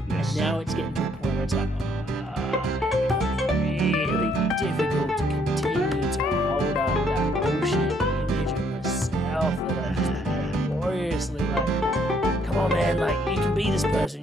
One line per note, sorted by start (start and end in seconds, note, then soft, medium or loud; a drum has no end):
0.10 0.55 A1 medium
0.10 0.29 E3 medium
0.10 0.29 G3 medium
0.10 0.29 C4 medium
0.10 0.29 E4 medium
0.10 0.30 A4 medium
0.10 cajon bass soft
0.10 cajon slap soft
0.38 0.49 E3 medium
0.38 0.49 G3 medium
0.38 0.49 C4 medium
0.38 0.49 E4 medium
0.38 0.50 A4 medium
0.38 cajon bass soft
0.38 cajon slap soft
0.67 1.12 E1 medium
0.67 0.86 E3 medium
0.67 0.86 G3 medium
0.67 0.87 C4 medium
0.67 0.87 E4 medium
0.67 0.87 A4 medium
0.67 cajon bass soft
0.67 cajon slap soft
0.95 1.06 E3 medium
0.95 1.06 G3 medium
0.95 1.06 C4 medium
0.95 1.06 E4 medium
0.95 1.06 A4 medium
0.95 cajon bass soft
0.95 cajon slap soft
1.14 cajon slap soft
1.23 1.46 G1 medium
1.23 1.42 D3 medium
1.23 1.43 G3 medium
1.23 1.43 B3 medium
1.23 1.43 D4 medium
1.23 1.43 G4 medium
1.23 cajon bass soft
1.23 cajon slap soft
1.51 1.76 G1 medium
1.51 1.62 D3 medium
1.51 1.62 G3 medium
1.51 1.62 B3 medium
1.51 1.62 D4 medium
1.51 1.63 G4 medium
1.51 cajon bass soft
1.51 cajon slap soft
1.80 2.04 A1 medium
1.80 1.99 D3 soft
1.80 1.99 G3 medium
1.80 1.99 B3 medium
1.80 1.99 D4 medium
1.80 1.99 G4 medium
1.80 cajon bass soft
1.80 cajon slap soft
2.07 2.32 B1 medium
2.07 2.18 D3 medium
2.07 2.18 G3 medium
2.07 2.19 B3 medium
2.07 2.19 D4 medium
2.07 2.19 G4 medium
2.07 cajon bass soft
2.07 cajon slap soft
2.26 cajon slap soft
2.36 2.81 C2 medium
2.36 2.55 C3 medium
2.36 2.55 G3 medium
2.36 2.56 C4 medium
2.36 2.56 E4 medium
2.36 2.56 G4 medium
2.36 cajon bass soft
2.36 cajon slap soft
2.53 2.82 C5 medium
2.53 cajon slap soft
2.64 2.75 C3 medium
2.64 2.75 G3 medium
2.64 2.75 C4 medium
2.64 2.75 E4 medium
2.64 2.76 G4 medium
2.64 cajon bass soft
2.64 cajon slap soft
2.82 2.91 A4 medium
2.91 3.16 B1 medium
2.91 3.12 C3 soft
2.91 3.12 G3 soft
2.91 3.12 C4 medium
2.91 3.12 E4 medium
2.91 3.12 G4 medium
2.91 3.10 C5 medium
2.91 cajon bass soft
2.91 cajon slap soft
3.10 3.21 G4 medium
3.10 cajon bass soft
3.20 3.45 C2 medium
3.20 3.31 C3 medium
3.20 3.31 G3 medium
3.20 3.32 C4 medium
3.20 3.32 E4 medium
3.20 3.32 G4 medium
3.20 3.38 A4 medium
3.20 cajon bass soft
3.20 cajon slap soft
3.38 3.48 C5 loud
3.38 cajon slap soft
3.49 3.94 D2 medium
3.49 3.68 D3 medium
3.49 3.68 F#3 medium
3.49 3.68 A3 medium
3.49 3.69 D4 medium
3.49 3.69 F#4 medium
3.49 4.01 D5 medium
3.49 cajon bass soft
3.49 cajon slap soft
3.77 3.89 D3 medium
3.77 3.89 F#3 medium
3.77 3.89 A3 medium
3.77 3.89 D4 medium
3.77 3.89 F#4 medium
3.77 cajon bass soft
3.77 cajon slap soft
3.93 4.05 D5 medium
3.93 cajon slap soft
4.05 4.50 A1 medium
4.05 4.26 D3 soft
4.05 4.26 F#3 soft
4.05 4.26 A3 medium
4.05 4.26 D4 medium
4.05 4.26 F#4 medium
4.05 4.49 E5 medium
4.05 cajon bass soft
4.05 cajon slap soft
4.33 4.45 D3 medium
4.33 4.45 F#3 medium
4.33 4.45 A3 medium
4.33 4.45 D4 medium
4.33 4.46 F#4 medium
4.33 cajon bass soft
4.33 cajon slap soft
4.50 4.61 G5 medium
4.50 cajon slap soft
4.62 5.07 G1 medium
4.62 4.82 D3 medium
4.62 4.82 F3 medium
4.62 4.82 B3 medium
4.62 4.82 D4 medium
4.62 4.82 G4 medium
4.62 cajon bass soft
4.62 cajon slap soft
4.79 5.05 A4 loud
4.90 5.01 D3 medium
4.90 5.02 F3 medium
4.90 5.02 B3 medium
4.90 5.02 D4 medium
4.90 5.02 G4 medium
4.90 cajon bass soft
4.90 cajon slap soft
5.07 5.65 G4 medium
5.07 cajon slap soft
5.18 5.64 D2 medium
5.18 5.38 D3 medium
5.18 5.38 F3 soft
5.18 5.39 B3 medium
5.18 5.39 D4 medium
5.18 5.39 G4 medium
5.18 cajon bass soft
5.18 cajon slap soft
5.46 5.57 D3 medium
5.46 5.57 F3 medium
5.46 5.58 B3 medium
5.46 5.57 D4 medium
5.46 5.58 G4 medium
5.46 cajon bass soft
5.46 cajon slap soft
5.63 5.75 A4 medium
5.63 cajon slap medium
5.74 6.20 C2 medium
5.74 5.94 C3 medium
5.74 5.94 G3 medium
5.74 5.94 C4 medium
5.74 5.94 E4 medium
5.74 5.94 G4 medium
5.74 6.34 G4 medium
5.74 cajon bass soft
5.74 cajon slap soft
5.92 cajon slap medium
6.02 6.13 C3 medium
6.02 6.14 G3 medium
6.02 6.14 C4 medium
6.02 6.14 E4 medium
6.02 6.14 G4 medium
6.02 cajon bass soft
6.02 cajon slap soft
6.20 6.75 D5 loud
6.20 cajon slap soft
6.31 6.76 G1 medium
6.31 6.50 C3 soft
6.31 6.51 G3 soft
6.31 6.51 C4 medium
6.31 6.51 E4 medium
6.31 6.56 F4 medium
6.31 6.51 G4 medium
6.31 cajon bass soft
6.31 cajon slap soft
6.59 6.71 C3 medium
6.59 6.71 G3 medium
6.59 6.71 C4 medium
6.59 6.71 E4 medium
6.59 6.71 G4 medium
6.59 cajon bass soft
6.59 cajon slap soft
6.76 6.95 C5 medium
6.76 cajon slap soft
6.87 7.33 G1 medium
6.87 7.07 C3 medium
6.87 7.07 F3 medium
6.87 7.07 C4 medium
6.87 7.07 D4 medium
6.87 7.07 G4 medium
6.87 cajon bass soft
6.87 cajon slap soft
6.96 7.05 G#4 medium
7.07 7.32 A4 medium
7.16 7.27 C3 medium
7.16 7.27 F3 medium
7.16 7.27 C4 medium
7.16 7.28 D4 medium
7.16 7.27 G4 medium
7.16 cajon bass soft
7.16 cajon slap soft
7.33 7.43 G3 medium
7.33 7.43 C4 medium
7.33 7.43 D4 medium
7.33 7.43 F4 medium
7.33 7.42 G4 medium
7.33 cajon slap soft
7.42 7.89 D2 medium
7.42 7.63 C3 medium
7.42 7.63 F3 medium
7.42 7.63 C4 medium
7.42 7.63 D4 medium
7.42 7.63 G4 medium
7.42 7.46 G#4 medium
7.42 7.62 A4 medium
7.42 cajon bass soft
7.42 cajon slap soft
7.62 7.72 F4 medium
7.71 7.83 C3 medium
7.71 7.83 F3 medium
7.71 7.87 G3 medium
7.71 7.83 C4 medium
7.71 7.88 C4 medium
7.71 7.83 D4 medium
7.71 7.88 D4 medium
7.71 7.88 F4 medium
7.71 7.83 G4 medium
7.71 7.90 G4 medium
7.71 cajon bass soft
7.71 cajon slap soft
7.90 8.01 A4 loud
7.90 cajon slap soft
8.00 8.46 G1 medium
8.00 8.19 C3 medium
8.00 8.20 G3 medium
8.00 8.20 C4 medium
8.00 8.20 E4 medium
8.00 8.20 G4 medium
8.00 8.38 C5 loud
8.00 cajon bass soft
8.00 cajon slap soft
8.29 8.40 C3 medium
8.29 8.40 G3 medium
8.29 8.40 C4 medium
8.29 8.40 E4 medium
8.29 8.40 G4 medium
8.29 cajon bass soft
8.29 cajon slap soft
8.38 8.53 B4 loud
8.45 8.56 G3 medium
8.45 8.56 C4 medium
8.45 8.56 E4 medium
8.45 8.56 G4 medium
8.45 cajon slap soft
8.55 9.02 C2 medium
8.55 8.76 C3 medium
8.55 8.76 G3 soft
8.55 8.76 C4 medium
8.55 8.76 E4 medium
8.55 8.76 G4 medium
8.55 cajon bass soft
8.55 cajon slap soft
8.84 8.96 C3 medium
8.84 9.00 G3 medium
8.84 8.96 G3 medium
8.84 9.00 C4 medium
8.84 8.96 C4 medium
8.84 8.96 E4 medium
8.84 9.01 E4 medium
8.84 8.96 G4 medium
8.84 9.01 G4 medium
8.84 cajon bass soft
8.84 cajon slap soft
9.02 cajon bass soft
9.12 9.58 F1 medium
9.12 9.32 F3 medium
9.12 9.32 G3 medium
9.12 9.32 C4 medium
9.12 9.32 G4 medium
9.12 9.33 A4 medium
9.12 cajon bass soft
9.12 cajon slap soft
9.41 9.52 F3 medium
9.41 9.52 G3 medium
9.41 9.52 C4 medium
9.41 9.53 G4 medium
9.41 9.53 A4 medium
9.41 cajon bass soft
9.41 cajon slap soft
9.57 9.68 A3 medium
9.57 9.68 C4 medium
9.57 9.69 F4 medium
9.57 9.69 G4 medium
9.57 cajon slap soft
9.69 10.14 C2 medium
9.69 9.89 F3 medium
9.69 9.89 G3 medium
9.69 9.89 C4 medium
9.69 9.89 G4 soft
9.69 9.89 A4 medium
9.69 cajon bass soft
9.69 cajon slap soft
9.96 10.08 F3 medium
9.96 10.08 G3 medium
9.96 10.13 A3 medium
9.96 10.08 C4 medium
9.96 10.13 C4 soft
9.96 10.14 F4 medium
9.96 10.08 G4 medium
9.96 10.14 G4 medium
9.96 10.08 A4 medium
9.96 cajon bass soft
9.96 cajon slap soft
10.15 cajon slap soft
10.25 10.49 G1 medium
10.25 10.45 G3 medium
10.25 11.04 A3 medium
10.25 10.45 B3 medium
10.25 11.04 B3 medium
10.25 10.45 D4 medium
10.25 11.04 D4 medium
10.25 11.05 G4 medium
10.25 10.46 A4 medium
10.25 cajon bass soft
10.25 cajon slap soft
10.53 10.78 D2 loud
10.53 10.65 G3 medium
10.53 10.65 B3 medium
10.53 10.65 D4 medium
10.53 10.65 A4 medium
10.53 cajon bass soft
10.53 cajon slap soft
10.72 cajon slap soft
10.81 11.06 C2 medium
10.81 11.02 G3 medium
10.81 11.01 B3 medium
10.81 11.02 D4 medium
10.81 11.02 A4 medium
10.81 cajon bass soft
10.81 cajon slap soft
11.10 11.34 B1 medium
11.10 11.22 G3 medium
11.10 11.22 B3 medium
11.10 11.22 D4 medium
11.10 11.22 A4 medium
11.10 cajon bass soft
11.10 cajon slap soft
11.29 cajon slap soft
11.38 11.84 A1 medium
11.38 11.58 E3 medium
11.38 11.58 G3 medium
11.38 11.59 C4 medium
11.38 11.58 E4 medium
11.38 11.59 A4 medium
11.38 cajon bass soft
11.38 cajon slap soft
11.57 11.82 C5 medium
11.67 11.78 E3 medium
11.67 11.78 G3 medium
11.67 11.78 C4 medium
11.67 11.79 E4 medium
11.67 11.78 A4 medium
11.67 cajon bass soft
11.67 cajon slap soft
11.82 11.94 A3 medium
11.82 11.94 C4 medium
11.82 11.94 E4 medium
11.82 11.95 G4 medium
11.82 11.93 A4 medium
11.82 cajon slap soft
11.93 12.19 B1 medium
11.93 12.15 E3 medium
11.93 12.15 G3 soft
11.93 12.15 C4 soft
11.93 12.15 E4 medium
11.93 12.15 A4 medium
11.93 12.12 C5 medium
11.93 cajon bass soft
11.93 cajon slap soft
12.10 12.21 G4 medium
12.22 12.47 A1 medium
12.22 12.35 E3 medium
12.22 12.35 G3 medium
12.22 12.38 A3 medium
12.22 12.38 C4 medium
12.22 12.35 C4 medium
12.22 12.39 E4 medium
12.22 12.35 E4 medium
12.22 12.39 G4 medium
12.22 12.28 A4 medium
12.22 12.35 A4 medium
12.22 cajon bass soft
12.22 cajon slap soft
12.41 cajon slap soft
12.51 12.97 G#1 medium
12.51 13.29 G#3 medium
12.51 12.71 G#3 medium
12.51 13.29 C4 medium
12.51 12.71 C4 medium
12.51 13.30 F4 medium
12.51 12.72 F4 medium
12.51 13.30 G#4 medium
12.51 12.72 G#4 medium
12.51 cajon bass soft
12.51 cajon slap soft
12.71 12.99 C5 loud
12.80 12.91 G#3 medium
12.80 12.91 C4 medium
12.80 12.91 F4 medium
12.80 12.92 G#4 medium
12.80 cajon bass soft
12.80 cajon slap soft
12.98 13.08 G#4 medium
12.98 cajon slap soft
13.08 13.32 B1 medium
13.08 13.28 G#3 soft
13.08 13.28 C4 soft
13.08 13.28 F4 medium
13.08 13.28 G#4 medium
13.08 13.26 C5 medium
13.08 cajon bass soft
13.08 cajon slap soft
13.27 13.37 G4 medium
13.36 13.60 G#1 medium
13.36 13.47 G#3 medium
13.36 13.47 C4 medium
13.36 13.47 F4 medium
13.36 13.47 G#4 medium
13.36 13.53 G#4 medium
13.36 cajon bass soft
13.36 cajon slap soft
13.53 cajon slap soft
13.64 14.05 G1 medium
13.64 13.84 G3 medium
13.64 13.80 A3 medium
13.64 13.80 B3 medium
13.64 13.84 B3 medium
13.64 13.80 D4 medium
13.64 13.84 D4 medium
13.64 13.80 G4 medium
13.64 13.84 A4 medium
13.64 cajon bass soft
13.64 cajon slap soft
13.84 14.05 A4 medium
13.92 14.04 G3 medium
13.92 14.04 B3 medium
13.92 14.04 D4 medium
13.92 14.04 A4 medium
13.92 cajon bass soft
13.92 cajon slap soft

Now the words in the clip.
Yes. And now it's getting to a point where it's like, oh, it becomes really difficult to continue to hold up that bullshit image of myself that I just laboriously like. Come on, man! Like you can be this person.